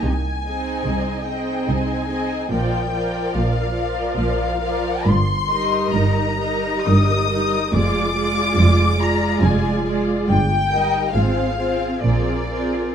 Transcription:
X:1
M:3/4
L:1/8
Q:1/4=71
K:Eb
V:1 name="Violin section"
a3 g a2 | g2 f2 f2 | c'2 b2 e'2 | d'3 b a z |
g2 f2 d2 |]
V:2 name="Violin section"
z [Ae]2 [Ae]2 [Ae] | [Bd] [Bd]2 [Bd]2 [Bd] | z [Be]2 [Be]2 [Be] | [Ad] [Ad]2 [Ad]2 [Ad] |
z [Be] [Ac] [Ac] [AB] [AB] |]
V:3 name="Viola section"
z [CE]2 [CE]2 [CE] | [F,F] [F,F]2 [F,F]2 [F,F] | z [G,E]2 [G,E]2 [G,E] | [A,F] [A,F]2 [A,F]2 [A,F] |
z [G,E] [CF] [CF] [CF] [CF] |]
V:4 name="Cello section" clef=bass
C,2 C,2 C,2 | B,,2 B,,2 B,,2 | G,,2 G,,2 G,,2 | F,,2 F,,2 F,,2 |
G,,2 A,,2 B,,2 |]
V:5 name="Double bass section" clef=bass
C,,2 C,,2 C,,2 | B,,,2 B,,,2 B,,,2 | G,,,2 G,,,2 G,,,2 | F,,,2 F,,,2 F,,,2 |
G,,,2 A,,,2 B,,,2 |]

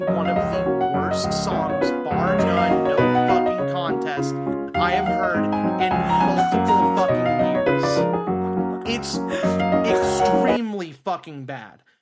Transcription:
X:1
M:4/4
L:1/8
Q:"Swing" 1/4=205
K:F#
V:1 name="Upright piano"
d e d c2 f2 d- | d3 c B2 z c | d e d c B f e d | c6- c z |
e f e d2 g2 f | g a g f2 a2 c | d e d c B =d A G | F6 z c |
d e d [FAc]2 [Acf]2 [GBd] |]
V:2 name="Upright piano"
[F,,,F,,]2 [C,,,C,,]2 [A,CF]2 [F,,,F,,]2 | [C,,,C,,]2 G,,,2 [B,CE]2 [C,,,C,,]2 | [F,,A,]2 [A,CF]2 [B,,D]2 [B,DF]2 | C,2 [A,CF]2 [C,E]2 [G,CE]2 |
[D,,F,]2 [F,A,D]2 [G,,^B,]2 [F,B,D]2 | [C,,E,]2 [E,B,C]2 [F,,A,]2 [F,A,C]2 | [B,,D]2 [F,B,D]2 [C,E]2 [E,G,=D]2 | [F,,A,]2 [F,A,C]2 C,,2 [F,A,C]2 |
[F,,A,]2 [F,A,C]2 C,,2 [F,A,C]2 |]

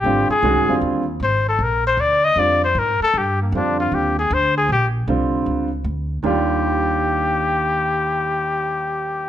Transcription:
X:1
M:4/4
L:1/8
Q:"Swing" 1/4=155
K:Eb
V:1 name="Trumpet"
G A3 z2 c =A | B c d e d c B =A | G B, D F G A c A | G z6 z |
G8- | G8 |]
V:2 name="Grand piano" clef=bass
[D,G,CF] z [E,A,_D_G] [=D,=G,CF]2 z3 | z4 [D,G,CF] z3 | z2 [D,G,CF]3 z3 | z2 [D,G,CF]3 z3 |
[E,,E,G,DF]8- | [E,,E,G,DF]8 |]
V:3 name="Upright bass" clef=bass
A,,, z (3C,, A,,, F,,, E,,2 A,,,2 | B,,,2 D,,2 F,,2 A,, z | G,,2 F,,2 E,,2 D,,2 | B,,,2 C,,2 _D,,2 =D,,2 |
E,,8- | E,,8 |]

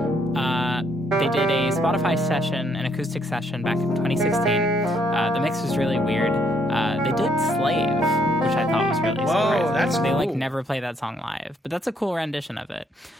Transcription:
X:1
M:4/4
L:1/16
Q:1/4=117
K:Cphr
V:1 name="Bassoon"
z8 G, B, G,3 =E, _E,2- | E,4 z12 | A, B, A,3 F, B,6 z4 | z6 D B, E2 F4 E2- |
E C2 =E G _E =E C2 G, B,2 C B,2 z |]
V:2 name="Tine electric piano" clef=bass
[B,,E,=E,G,C]6 z6 [B,,E,G,C]2 [B,,E,G,C]2 | [C,F,A,E]6 z6 [C,F,A,F]2 [C,F,A,E]2 | [B,,F,A,D]6 z6 [B,,F,A,D]2 [B,,F,A,D]2 | [B,,E,A,D]6 z6 [B,,E,A,D]2 [B,,E,A,D]2 |
[B,,=E,G,C]6 z6 [B,,E,G,C]2 [B,,E,G,C]2 |]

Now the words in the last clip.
Uh, they did a Spotify session, an acoustic session back in 2016. Uh, the mix was really weird. Uh, they did "Slave," which I thought was really Whoa, surprising. that's they like never play that song live, but that's a cool rendition of it.